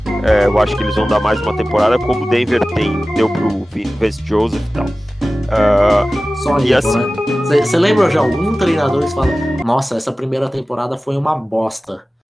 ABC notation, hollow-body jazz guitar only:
X:1
M:4/4
L:1/8
Q:"Swing" 1/4=174
K:Ebmix
V:1 name="Hollow-body jazz guitar"
[A,C_GB] z4 [A,CGB] z2 | z8 | [E,G,DF] z2 [E,G,DF] z4 | z3 [E,G,DF] z2 [E,G,DF] z |
[A,C=D] z4 [A,CD] z2 | [_G,B,C] z [G,B,C] z2 [G,B,C] z2 | z4 z [E,G,DF]3 |]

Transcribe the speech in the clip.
É, eu acho que eles vão dar mais uma temporada, como o Denver tem, deu pro Vi- Vince Joseph e tal. Ah, Só info, assim- né? Você lembra de algum treinador que fala: Nossa, essa primeira temporada foi uma bosta.